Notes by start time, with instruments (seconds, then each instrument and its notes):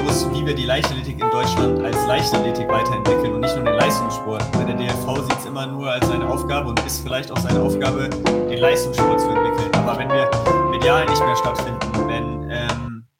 Already playing: grand piano E3 D4, nylon-string guitar G4
0.09 fingered electric bass D2, grand piano F3 C4 E4, cajon bass
0.46 cajon slap
0.84 cajon slap
1.20 grand piano A4, muted fingered electric bass stroke, cajon slap
1.43 fingered electric bass F2, cajon bass
1.57 fingered electric bass E2, grand piano E3 B3 D4 G4, cajon bass
1.93 fingered electric bass B1, grand piano G#4, cajon bass
2.19 cajon bass, cajon slap
2.31 fingered electric bass G1, grand piano F3 G#3 B3, cajon slap
2.69 fingered electric bass B1, grand piano C5, cajon slap
3.06 fingered electric bass C2, grand piano D3 E3 B3 B4, cajon bass
3.43 grand piano E5, cajon slap
3.66 grand piano D5
3.80 fingered electric bass A#1, grand piano C#3 G#3 C4 C5, cajon slap
4.17 cajon slap
4.40 fingered electric bass G#1, cajon bass
4.53 fingered electric bass A1, grand piano B2 C3 G3, cajon bass
4.78 muted fingered electric bass stroke
4.89 fingered electric bass G1, cajon bass
5.15 cajon bass, cajon slap
5.30 cajon slap
5.65 cajon slap
6.02 fingered electric bass D2, grand piano E3 F3 C4, cajon bass
6.39 cajon slap
6.77 cajon slap
7.13 muted fingered electric bass stroke, cajon slap
7.36 fingered electric bass F2, cajon bass
7.49 fingered electric bass E2, grand piano D3 G3 B3, cajon bass
7.73 muted fingered electric bass stroke
7.85 fingered electric bass B1, cajon bass
8.12 cajon bass, cajon slap
8.24 fingered electric bass G1, grand piano F3 G#3 B3, cajon slap
8.61 fingered electric bass B1, grand piano B4, cajon slap
8.98 fingered electric bass C2, grand piano D3 E3 B3 A4, cajon bass
9.35 grand piano A#4, cajon slap
9.58 cajon bass
9.73 fingered electric bass A#1, grand piano C3 C#3 G#3, cajon slap
10.10 grand piano C#5, muted fingered electric bass stroke, cajon slap
10.32 fingered electric bass A#1, cajon bass
10.46 fingered electric bass D2, grand piano F3 C4 E4 C5, cajon bass
10.70 fingered electric bass C2
10.82 fingered electric bass D2, grand piano B4, cajon bass
11.07 fingered electric bass D2, grand piano A4, cajon bass, cajon slap
11.19 grand piano C5, cajon slap
11.44 fingered electric bass C2, cajon slap
11.58 fingered electric bass C2, cajon slap
11.81 fingered electric bass C#2, cajon slap
11.94 fingered electric bass D2, grand piano A3 D4 E4 F4, cajon bass
11.98 grand piano C5
12.32 cajon slap
12.69 cajon slap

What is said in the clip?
muss, wie wir die Leichtathletik in Deutschland als Leichtathletik weiterentwickeln und nicht nur den Leistungssport. Bei der DLV sieht es immer nur als seine Aufgabe und ist vielleicht auch seine Aufgabe, den Leistungssport zu entwickeln. Aber wenn wir medial nicht mehr stattfinden, wenn ähm,